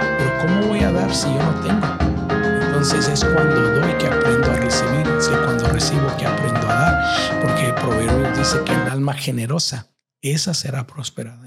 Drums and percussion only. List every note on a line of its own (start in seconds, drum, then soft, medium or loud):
0.01 pandeiro medium
0.01 shaker medium
0.19 pandeiro medium
0.19 shaker medium
0.19 surdo medium
0.35 pandeiro soft
0.35 shaker soft
0.48 pandeiro medium
0.62 pandeiro medium
0.62 shaker medium
0.62 surdo soft
0.79 pandeiro medium
0.79 shaker medium
0.79 surdo medium
0.96 pandeiro soft
0.96 shaker soft
1.09 pandeiro medium
1.09 shaker medium
1.23 pandeiro medium
1.23 shaker medium
1.23 surdo soft
1.40 pandeiro medium
1.40 tamborim medium
1.40 shaker medium
1.40 surdo medium
1.56 pandeiro soft
1.56 shaker soft
1.69 pandeiro medium
1.69 tamborim medium
1.69 surdo soft
1.83 pandeiro medium
1.83 tamborim medium
1.83 shaker medium
1.83 surdo soft
2.00 pandeiro medium
2.00 tamborim medium
2.00 shaker medium
2.00 surdo loud
2.17 pandeiro soft
2.17 shaker soft
2.30 pandeiro medium
2.30 tamborim medium
2.43 pandeiro medium
2.43 shaker medium
2.61 pandeiro medium
2.61 shaker medium
2.61 surdo medium
2.77 pandeiro soft
2.77 shaker soft
2.90 pandeiro medium
2.90 tamborim medium
3.04 pandeiro medium
3.04 shaker medium
3.04 surdo soft
3.21 pandeiro medium
3.21 tamborim medium
3.21 shaker medium
3.21 surdo medium
3.38 pandeiro soft
3.38 tamborim medium
3.38 shaker soft
3.50 pandeiro medium
3.50 surdo soft
3.65 pandeiro medium
3.65 shaker medium
3.65 surdo soft
3.83 pandeiro medium
3.83 tamborim medium
3.83 shaker medium
3.83 surdo medium
3.99 pandeiro soft
3.99 shaker soft
4.11 pandeiro medium
4.11 tamborim medium
4.11 shaker medium
4.11 surdo soft
4.25 pandeiro medium
4.25 tamborim medium
4.25 shaker medium
4.25 surdo soft
4.43 pandeiro medium
4.43 tamborim medium
4.43 shaker medium
4.43 surdo loud
4.59 pandeiro soft
4.59 shaker soft
4.72 pandeiro medium
4.72 tamborim medium
4.72 shaker medium
4.86 pandeiro medium
4.86 shaker medium
5.05 pandeiro medium
5.05 shaker medium
5.05 surdo medium
5.21 pandeiro soft
5.21 shaker soft
5.34 pandeiro medium
5.34 tamborim medium
5.34 shaker medium
5.47 pandeiro medium
5.47 shaker medium
5.47 surdo soft
5.65 pandeiro medium
5.65 tamborim medium
5.65 shaker medium
5.65 surdo loud
5.81 pandeiro soft
5.81 tamborim medium
5.81 shaker soft
5.94 pandeiro medium
5.94 shaker medium
5.94 surdo soft
6.08 pandeiro medium
6.08 shaker medium
6.08 surdo soft
6.26 pandeiro medium
6.26 tamborim medium
6.26 shaker medium
6.26 surdo medium
6.42 pandeiro soft
6.42 shaker soft
6.55 pandeiro medium
6.55 tamborim medium
6.55 shaker medium
6.55 surdo soft
6.69 pandeiro medium
6.69 tamborim medium
6.69 shaker medium
6.69 surdo soft
6.87 pandeiro medium
6.87 tamborim medium
6.87 shaker medium
6.87 surdo loud
7.03 pandeiro soft
7.03 shaker soft
7.16 pandeiro medium
7.16 tamborim medium
7.16 shaker medium
7.30 pandeiro medium
7.30 shaker medium
7.48 pandeiro medium
7.48 shaker medium
7.48 surdo medium
7.64 pandeiro soft
7.64 shaker soft
7.77 pandeiro medium
7.77 tamborim medium
7.91 pandeiro medium
7.91 shaker medium
7.91 surdo soft
8.08 pandeiro medium
8.08 tamborim medium
8.08 shaker medium
8.08 surdo loud
8.25 pandeiro soft
8.25 tamborim medium
8.25 shaker soft
8.37 pandeiro medium
8.37 shaker medium
8.37 surdo soft
8.51 pandeiro medium
8.51 shaker medium
8.51 surdo soft
8.69 pandeiro medium
8.69 tamborim medium
8.69 shaker medium
8.69 surdo medium
8.85 pandeiro soft
8.85 shaker soft